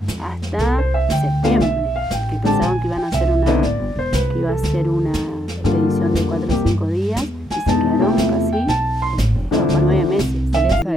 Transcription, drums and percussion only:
0.08 snare soft
0.08 hi-hat pedal soft
0.42 snare soft
0.59 brush sweep soft
0.59 snare soft
1.10 snare soft
1.10 hi-hat pedal soft
1.44 snare soft
1.60 brush sweep soft
1.60 snare soft
2.11 snare soft
2.11 hi-hat pedal soft
2.45 snare soft
2.62 brush sweep soft
2.62 snare soft
3.12 snare soft
3.12 hi-hat pedal soft
3.46 snare soft
3.63 brush sweep soft
3.63 snare soft
4.13 snare soft
4.13 hi-hat pedal soft
4.63 brush sweep soft
4.63 snare soft
5.14 snare soft
5.14 hi-hat pedal soft
5.48 snare soft
5.65 brush sweep soft
5.65 snare soft
6.15 snare soft
6.15 hi-hat pedal soft
6.49 kick medium
6.49 snare soft
6.66 brush sweep soft
6.66 snare soft
7.17 snare soft
7.17 hi-hat pedal soft
7.50 snare soft
7.67 brush sweep soft
7.67 snare soft
8.18 snare soft
8.18 hi-hat pedal soft
8.68 brush sweep soft
8.68 snare soft
9.18 snare medium
9.18 hi-hat pedal medium
9.52 snare soft
9.69 brush sweep soft
9.69 snare soft
10.19 snare soft
10.19 hi-hat pedal soft
10.53 snare soft
10.69 brush sweep soft
10.69 snare soft

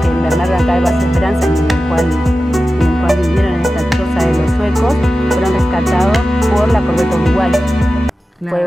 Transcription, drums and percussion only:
0.02 kick medium
0.02 shaker soft
0.31 shaker medium
0.44 shaker soft
0.58 kick loud
0.58 shaker soft
0.86 shaker medium
1.00 shaker soft
1.14 kick loud
1.14 shaker soft
1.41 shaker medium
1.56 shaker soft
1.70 finger snap medium
1.70 kick medium
1.70 shaker soft
1.98 shaker medium
2.11 shaker soft
2.26 kick loud
2.26 shaker soft
2.53 shaker medium
2.67 shaker soft
2.81 kick loud
2.81 shaker soft
3.09 shaker medium
3.23 shaker soft
3.37 kick loud
3.37 shaker soft
3.64 shaker medium
3.78 shaker soft
3.92 finger snap medium
3.92 kick loud
3.92 shaker soft
4.20 shaker medium
4.34 shaker soft
4.48 kick loud
4.48 shaker soft
4.76 shaker medium
4.90 shaker soft
5.04 kick loud
5.04 shaker soft
5.31 shaker medium
5.45 shaker soft
5.59 kick loud
5.59 shaker soft
5.87 shaker medium
6.00 shaker soft
6.15 finger snap medium
6.15 kick loud
6.15 shaker soft
6.42 shaker medium
6.56 shaker soft
6.70 kick loud
6.70 shaker soft
6.98 shaker medium
7.12 shaker soft
7.26 kick loud
7.26 shaker soft
7.53 shaker medium
7.67 shaker soft
7.81 kick loud
7.81 shaker soft

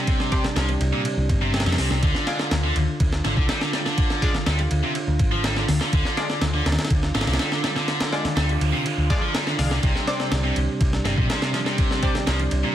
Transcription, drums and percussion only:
0.07 kick loud
0.07 ride medium
0.20 snare soft
0.32 kick medium
0.32 ride medium
0.44 snare medium
0.56 snare loud
0.56 ride medium
0.69 ride soft
0.81 ride medium
1.05 ride medium
1.29 kick loud
1.29 ride medium
1.54 snare medium
1.54 ride medium
1.60 snare medium
1.60 ride medium
1.66 snare medium
1.66 ride medium
1.72 snare medium
1.72 ride medium
1.78 snare soft
1.78 open hi-hat medium
1.91 snare medium
2.03 kick loud
2.03 ride medium
2.15 snare soft
2.27 snare soft
2.27 ride medium
2.39 snare medium
2.51 snare loud
2.51 ride medium
2.76 ride medium
3.00 kick loud
3.00 ride medium
3.13 snare soft
3.25 snare soft
3.25 ride medium
3.37 kick loud
3.49 snare loud
3.49 ride medium
3.61 snare medium
3.73 snare medium
3.73 ride medium
3.86 snare medium
3.98 kick loud
3.98 ride medium
4.10 snare soft
4.22 kick loud
4.22 ride medium
4.34 snare medium
4.46 snare loud
4.46 ride medium
4.59 ride soft
4.71 ride medium
4.95 ride medium
5.19 kick loud
5.19 ride medium
5.44 snare loud
5.44 ride medium
5.57 snare soft
5.68 snare soft
5.68 open hi-hat medium
5.81 snare medium
5.93 kick loud
5.93 ride loud
6.05 snare soft
6.17 snare soft
6.17 ride medium
6.30 snare medium
6.42 snare loud
6.42 ride medium
6.66 snare medium
6.66 ride medium
6.72 snare medium
6.72 ride medium
6.79 snare medium
6.79 ride medium
6.85 snare medium
6.85 ride medium
6.90 kick loud
6.90 ride medium
7.03 snare soft
7.15 snare medium
7.15 ride medium
7.21 snare medium
7.21 ride medium
7.27 snare medium
7.27 ride medium
7.33 snare medium
7.33 ride medium
7.39 snare loud
7.39 ride medium
7.52 snare medium
7.64 snare loud
7.64 ride medium
7.76 snare medium
7.88 snare medium
7.88 ride medium
8.00 snare loud
8.00 ride medium
8.13 snare medium
8.25 snare medium
8.25 ride medium
8.37 snare loud
8.37 ride medium
8.49 ride soft
8.61 ride medium
8.86 ride medium
9.10 kick loud
9.10 ride medium
9.34 snare loud
9.34 ride medium
9.47 snare soft
9.59 snare soft
9.59 open hi-hat medium
9.71 snare medium
9.83 kick loud
9.83 ride loud
9.95 snare soft
10.07 snare soft
10.07 ride medium
10.20 snare soft
10.32 snare loud
10.32 ride medium
10.56 ride medium
10.81 kick loud
10.81 ride medium
10.93 snare soft
11.05 snare soft
11.05 ride medium
11.18 kick loud
11.30 snare loud
11.30 ride medium
11.42 snare medium
11.54 snare medium
11.54 ride medium
11.66 snare medium
11.78 kick loud
11.78 ride medium
11.91 snare soft
12.03 kick medium
12.03 ride medium
12.15 snare medium
12.27 snare loud
12.27 ride medium
12.39 ride soft
12.51 ride medium

